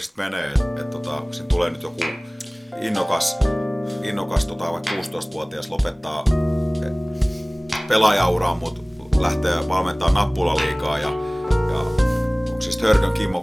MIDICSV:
0, 0, Header, 1, 5, 480
1, 0, Start_track
1, 0, Key_signature, -2, "major"
1, 0, Tempo, 952381
1, 282, Time_signature, 6, 3, 24, 8
1, 6718, End_track
2, 0, Start_track
2, 0, Title_t, "Tine electric piano"
2, 0, Program_c, 0, 4
2, 276, Note_on_c, 0, 46, 55
2, 282, Note_on_c, 0, 58, 50
2, 290, Note_on_c, 0, 60, 51
2, 297, Note_on_c, 0, 69, 49
2, 303, Note_on_c, 0, 74, 66
2, 393, Control_c, 0, 64, 127
2, 1234, Note_off_c, 0, 74, 0
2, 1372, Note_on_c, 0, 77, 53
2, 1375, Note_on_c, 0, 72, 43
2, 1481, Note_off_c, 0, 77, 0
2, 1483, Note_off_c, 0, 72, 0
2, 1489, Note_on_c, 0, 79, 59
2, 1491, Note_on_c, 0, 74, 50
2, 1600, Note_off_c, 0, 79, 0
2, 1601, Note_off_c, 0, 74, 0
2, 1608, Note_on_c, 0, 77, 48
2, 1611, Note_on_c, 0, 72, 43
2, 1699, Note_off_c, 0, 46, 0
2, 1702, Note_off_c, 0, 58, 0
2, 1706, Note_off_c, 0, 60, 0
2, 1709, Note_off_c, 0, 69, 0
2, 1711, Note_on_c, 0, 48, 54
2, 1718, Note_on_c, 0, 56, 56
2, 1724, Note_on_c, 0, 58, 49
2, 1728, Control_c, 0, 64, 0
2, 1729, Note_on_c, 0, 63, 52
2, 1734, Note_on_c, 0, 67, 55
2, 1740, Note_on_c, 0, 74, 67
2, 1804, Control_c, 0, 64, 127
2, 1833, Note_off_c, 0, 77, 0
2, 1835, Note_off_c, 0, 72, 0
2, 3136, Note_off_c, 0, 48, 0
2, 3140, Note_off_c, 0, 56, 0
2, 3143, Note_off_c, 0, 58, 0
2, 3145, Note_off_c, 0, 63, 0
2, 3148, Note_off_c, 0, 67, 0
2, 3151, Note_off_c, 0, 74, 0
2, 3152, Note_on_c, 0, 51, 60
2, 3160, Note_on_c, 0, 58, 54
2, 3166, Note_on_c, 0, 65, 55
2, 3168, Control_c, 0, 64, 0
2, 3174, Note_on_c, 0, 66, 51
2, 3181, Note_on_c, 0, 75, 65
2, 3269, Control_c, 0, 64, 127
2, 4577, Note_off_c, 0, 51, 0
2, 4581, Note_off_c, 0, 58, 0
2, 4584, Note_off_c, 0, 65, 0
2, 4588, Note_off_c, 0, 66, 0
2, 4591, Note_off_c, 0, 75, 0
2, 4595, Note_on_c, 0, 50, 57
2, 4602, Note_on_c, 0, 60, 56
2, 4609, Control_c, 0, 64, 0
2, 4609, Note_on_c, 0, 63, 54
2, 4617, Note_on_c, 0, 66, 55
2, 4625, Note_on_c, 0, 73, 52
2, 4646, Note_off_c, 0, 73, 0
2, 4658, Note_on_c, 0, 74, 65
2, 4699, Control_c, 0, 64, 127
2, 5326, Note_on_c, 0, 69, 81
2, 5558, Note_off_c, 0, 66, 0
2, 5564, Note_on_c, 0, 66, 72
2, 5571, Note_off_c, 0, 69, 0
2, 5767, Note_on_c, 0, 69, 62
2, 5774, Note_off_c, 0, 66, 0
2, 5802, Note_off_c, 0, 69, 0
2, 5803, Note_on_c, 0, 70, 82
2, 6018, Note_off_c, 0, 50, 0
2, 6022, Note_off_c, 0, 60, 0
2, 6025, Note_off_c, 0, 63, 0
2, 6043, Note_on_c, 0, 72, 85
2, 6045, Note_on_c, 0, 58, 48
2, 6047, Note_on_c, 0, 60, 44
2, 6048, Control_c, 0, 64, 0
2, 6050, Note_off_c, 0, 70, 0
2, 6050, Note_off_c, 0, 74, 0
2, 6051, Note_on_c, 0, 62, 49
2, 6147, Control_c, 0, 64, 127
2, 6521, Note_on_c, 0, 70, 79
2, 6537, Note_off_c, 0, 72, 0
2, 6718, Note_off_c, 0, 58, 0
2, 6718, Note_off_c, 0, 60, 0
2, 6718, Note_off_c, 0, 62, 0
2, 6718, Note_off_c, 0, 70, 0
2, 6718, End_track
3, 0, Start_track
3, 0, Title_t, "Fingered electric bass"
3, 0, Program_c, 1, 33
3, 3164, Note_on_c, 1, 39, 85
3, 3863, Note_off_c, 1, 39, 0
3, 4132, Note_on_c, 1, 34, 65
3, 4587, Note_off_c, 1, 34, 0
3, 4607, Note_on_c, 1, 38, 85
3, 5064, Note_off_c, 1, 38, 0
3, 5086, Note_on_c, 1, 36, 72
3, 5784, Note_off_c, 1, 36, 0
3, 5804, Note_on_c, 1, 33, 68
3, 6023, Note_off_c, 1, 33, 0
3, 6046, Note_on_c, 1, 34, 86
3, 6504, Note_off_c, 1, 34, 0
3, 6523, Note_on_c, 1, 33, 76
3, 6718, Note_off_c, 1, 33, 0
3, 6718, End_track
4, 0, Start_track
4, 0, Title_t, "Muted fingered electric bass strokes"
4, 3892, Note_on_c, 9, 29, 38
4, 3943, Note_off_c, 9, 29, 0
4, 6718, End_track
5, 0, Start_track
5, 0, Title_t, "Drums"
5, 280, Note_on_c, 9, 36, 86
5, 281, Note_on_c, 9, 42, 59
5, 331, Note_off_c, 9, 36, 0
5, 331, Note_off_c, 9, 42, 0
5, 523, Note_on_c, 9, 42, 36
5, 573, Note_off_c, 9, 42, 0
5, 759, Note_on_c, 9, 36, 75
5, 760, Note_on_c, 9, 42, 56
5, 809, Note_off_c, 9, 36, 0
5, 811, Note_off_c, 9, 42, 0
5, 1000, Note_on_c, 9, 42, 48
5, 1016, Note_on_c, 9, 26, 85
5, 1051, Note_off_c, 9, 42, 0
5, 1066, Note_off_c, 9, 26, 0
5, 1241, Note_on_c, 9, 42, 37
5, 1291, Note_off_c, 9, 42, 0
5, 1485, Note_on_c, 9, 42, 58
5, 1535, Note_off_c, 9, 42, 0
5, 1720, Note_on_c, 9, 36, 89
5, 1720, Note_on_c, 9, 42, 59
5, 1770, Note_off_c, 9, 42, 0
5, 1771, Note_off_c, 9, 36, 0
5, 1964, Note_on_c, 9, 42, 38
5, 2015, Note_off_c, 9, 42, 0
5, 2199, Note_on_c, 9, 36, 76
5, 2200, Note_on_c, 9, 42, 55
5, 2250, Note_off_c, 9, 36, 0
5, 2250, Note_off_c, 9, 42, 0
5, 2438, Note_on_c, 9, 42, 53
5, 2454, Note_on_c, 9, 26, 94
5, 2488, Note_off_c, 9, 42, 0
5, 2504, Note_off_c, 9, 26, 0
5, 2679, Note_on_c, 9, 42, 36
5, 2729, Note_off_c, 9, 42, 0
5, 2918, Note_on_c, 9, 36, 71
5, 2920, Note_on_c, 9, 42, 59
5, 2968, Note_off_c, 9, 36, 0
5, 2970, Note_off_c, 9, 42, 0
5, 3155, Note_on_c, 9, 42, 61
5, 3159, Note_on_c, 9, 36, 88
5, 3206, Note_off_c, 9, 42, 0
5, 3209, Note_off_c, 9, 36, 0
5, 3402, Note_on_c, 9, 42, 36
5, 3452, Note_off_c, 9, 42, 0
5, 3636, Note_on_c, 9, 42, 57
5, 3637, Note_on_c, 9, 36, 77
5, 3687, Note_off_c, 9, 42, 0
5, 3688, Note_off_c, 9, 36, 0
5, 3878, Note_on_c, 9, 42, 53
5, 3894, Note_on_c, 9, 26, 93
5, 3928, Note_off_c, 9, 42, 0
5, 3944, Note_off_c, 9, 26, 0
5, 4120, Note_on_c, 9, 42, 38
5, 4171, Note_off_c, 9, 42, 0
5, 4363, Note_on_c, 9, 42, 57
5, 4413, Note_off_c, 9, 42, 0
5, 4601, Note_on_c, 9, 36, 82
5, 4603, Note_on_c, 9, 42, 61
5, 4651, Note_off_c, 9, 36, 0
5, 4653, Note_off_c, 9, 42, 0
5, 4846, Note_on_c, 9, 42, 38
5, 4896, Note_off_c, 9, 42, 0
5, 5080, Note_on_c, 9, 36, 81
5, 5080, Note_on_c, 9, 42, 58
5, 5130, Note_off_c, 9, 36, 0
5, 5130, Note_off_c, 9, 42, 0
5, 5319, Note_on_c, 9, 42, 52
5, 5335, Note_on_c, 9, 26, 95
5, 5370, Note_off_c, 9, 42, 0
5, 5385, Note_off_c, 9, 26, 0
5, 5558, Note_on_c, 9, 42, 39
5, 5609, Note_off_c, 9, 42, 0
5, 5799, Note_on_c, 9, 36, 73
5, 5802, Note_on_c, 9, 42, 62
5, 5849, Note_off_c, 9, 36, 0
5, 5852, Note_off_c, 9, 42, 0
5, 6040, Note_on_c, 9, 36, 88
5, 6041, Note_on_c, 9, 42, 70
5, 6091, Note_off_c, 9, 36, 0
5, 6091, Note_off_c, 9, 42, 0
5, 6281, Note_on_c, 9, 42, 39
5, 6332, Note_off_c, 9, 42, 0
5, 6518, Note_on_c, 9, 36, 82
5, 6519, Note_on_c, 9, 42, 62
5, 6569, Note_off_c, 9, 36, 0
5, 6569, Note_off_c, 9, 42, 0
5, 6718, End_track
0, 0, End_of_file